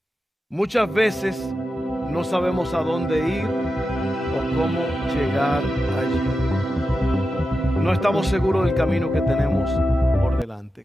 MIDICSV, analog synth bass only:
0, 0, Header, 1, 2, 480
1, 0, Start_track
1, 0, Key_signature, 0, "major"
1, 0, Tempo, 500000
1, 612, Time_signature, 4, 2, 24, 8
1, 10000, End_track
2, 0, Start_track
2, 0, Title_t, "Analog synth bass"
2, 0, Program_c, 0, 38
2, 611, Note_on_c, 0, 36, 72
2, 663, Note_off_c, 0, 36, 0
2, 732, Note_on_c, 0, 36, 67
2, 846, Note_off_c, 0, 36, 0
2, 851, Note_on_c, 0, 43, 90
2, 966, Note_off_c, 0, 43, 0
2, 1092, Note_on_c, 0, 40, 75
2, 1144, Note_off_c, 0, 40, 0
2, 1213, Note_on_c, 0, 36, 67
2, 1264, Note_off_c, 0, 36, 0
2, 1332, Note_on_c, 0, 36, 71
2, 1446, Note_off_c, 0, 36, 0
2, 1451, Note_on_c, 0, 43, 88
2, 1566, Note_off_c, 0, 43, 0
2, 1690, Note_on_c, 0, 40, 69
2, 1743, Note_off_c, 0, 40, 0
2, 1811, Note_on_c, 0, 36, 69
2, 1863, Note_off_c, 0, 36, 0
2, 1932, Note_on_c, 0, 36, 70
2, 2046, Note_off_c, 0, 36, 0
2, 2053, Note_on_c, 0, 43, 88
2, 2167, Note_off_c, 0, 43, 0
2, 2295, Note_on_c, 0, 40, 69
2, 2345, Note_off_c, 0, 40, 0
2, 2415, Note_on_c, 0, 36, 72
2, 2465, Note_off_c, 0, 36, 0
2, 2537, Note_on_c, 0, 36, 74
2, 2648, Note_off_c, 0, 36, 0
2, 2656, Note_on_c, 0, 43, 87
2, 2768, Note_off_c, 0, 43, 0
2, 2896, Note_on_c, 0, 40, 68
2, 2946, Note_off_c, 0, 40, 0
2, 3015, Note_on_c, 0, 36, 76
2, 3065, Note_off_c, 0, 36, 0
2, 3136, Note_on_c, 0, 36, 69
2, 3248, Note_off_c, 0, 36, 0
2, 3257, Note_on_c, 0, 43, 93
2, 3368, Note_off_c, 0, 43, 0
2, 3495, Note_on_c, 0, 40, 77
2, 3545, Note_off_c, 0, 40, 0
2, 3614, Note_on_c, 0, 36, 72
2, 3665, Note_off_c, 0, 36, 0
2, 3733, Note_on_c, 0, 36, 70
2, 3846, Note_off_c, 0, 36, 0
2, 3853, Note_on_c, 0, 43, 93
2, 3967, Note_off_c, 0, 43, 0
2, 4093, Note_on_c, 0, 40, 69
2, 4144, Note_off_c, 0, 40, 0
2, 4214, Note_on_c, 0, 36, 70
2, 4265, Note_off_c, 0, 36, 0
2, 4334, Note_on_c, 0, 36, 69
2, 4447, Note_off_c, 0, 36, 0
2, 4453, Note_on_c, 0, 43, 91
2, 4566, Note_off_c, 0, 43, 0
2, 4692, Note_on_c, 0, 40, 70
2, 4744, Note_off_c, 0, 40, 0
2, 4813, Note_on_c, 0, 36, 69
2, 4864, Note_off_c, 0, 36, 0
2, 4934, Note_on_c, 0, 36, 75
2, 5047, Note_off_c, 0, 36, 0
2, 5053, Note_on_c, 0, 43, 90
2, 5166, Note_off_c, 0, 43, 0
2, 5292, Note_on_c, 0, 40, 67
2, 5344, Note_off_c, 0, 40, 0
2, 5410, Note_on_c, 0, 36, 76
2, 5463, Note_off_c, 0, 36, 0
2, 5532, Note_on_c, 0, 36, 73
2, 5643, Note_off_c, 0, 36, 0
2, 5648, Note_on_c, 0, 43, 93
2, 5764, Note_off_c, 0, 43, 0
2, 5887, Note_on_c, 0, 40, 72
2, 5941, Note_off_c, 0, 40, 0
2, 6008, Note_on_c, 0, 36, 70
2, 6062, Note_off_c, 0, 36, 0
2, 6130, Note_on_c, 0, 36, 68
2, 6245, Note_off_c, 0, 36, 0
2, 6249, Note_on_c, 0, 43, 93
2, 6364, Note_off_c, 0, 43, 0
2, 6490, Note_on_c, 0, 40, 68
2, 6543, Note_off_c, 0, 40, 0
2, 6609, Note_on_c, 0, 36, 70
2, 6662, Note_off_c, 0, 36, 0
2, 6730, Note_on_c, 0, 36, 72
2, 6845, Note_off_c, 0, 36, 0
2, 6849, Note_on_c, 0, 43, 92
2, 6964, Note_off_c, 0, 43, 0
2, 7091, Note_on_c, 0, 40, 69
2, 7143, Note_off_c, 0, 40, 0
2, 7209, Note_on_c, 0, 36, 67
2, 7262, Note_off_c, 0, 36, 0
2, 7328, Note_on_c, 0, 36, 77
2, 7444, Note_off_c, 0, 36, 0
2, 7450, Note_on_c, 0, 43, 96
2, 7561, Note_off_c, 0, 43, 0
2, 7567, Note_on_c, 0, 43, 70
2, 7656, Note_off_c, 0, 43, 0
2, 7688, Note_on_c, 0, 55, 71
2, 7804, Note_off_c, 0, 55, 0
2, 7809, Note_on_c, 0, 52, 75
2, 7925, Note_off_c, 0, 52, 0
2, 7930, Note_on_c, 0, 36, 69
2, 7982, Note_off_c, 0, 36, 0
2, 8052, Note_on_c, 0, 36, 70
2, 8104, Note_off_c, 0, 36, 0
2, 8172, Note_on_c, 0, 43, 74
2, 8258, Note_off_c, 0, 43, 0
2, 8290, Note_on_c, 0, 36, 77
2, 8343, Note_off_c, 0, 36, 0
2, 8411, Note_on_c, 0, 36, 71
2, 8525, Note_off_c, 0, 36, 0
2, 8530, Note_on_c, 0, 43, 95
2, 8645, Note_off_c, 0, 43, 0
2, 8774, Note_on_c, 0, 40, 79
2, 8825, Note_off_c, 0, 40, 0
2, 8891, Note_on_c, 0, 36, 71
2, 8943, Note_off_c, 0, 36, 0
2, 9012, Note_on_c, 0, 36, 73
2, 9126, Note_off_c, 0, 36, 0
2, 9133, Note_on_c, 0, 43, 90
2, 9247, Note_off_c, 0, 43, 0
2, 9372, Note_on_c, 0, 40, 71
2, 9424, Note_off_c, 0, 40, 0
2, 9492, Note_on_c, 0, 36, 74
2, 9544, Note_off_c, 0, 36, 0
2, 9611, Note_on_c, 0, 36, 71
2, 9725, Note_off_c, 0, 36, 0
2, 9729, Note_on_c, 0, 43, 95
2, 9845, Note_off_c, 0, 43, 0
2, 9971, Note_on_c, 0, 40, 71
2, 10000, Note_off_c, 0, 40, 0
2, 10000, End_track
0, 0, End_of_file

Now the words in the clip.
Muchas veces no sabemos a dónde ir o cómo llegar allí no estamos seguros del camino que tenemos por delante.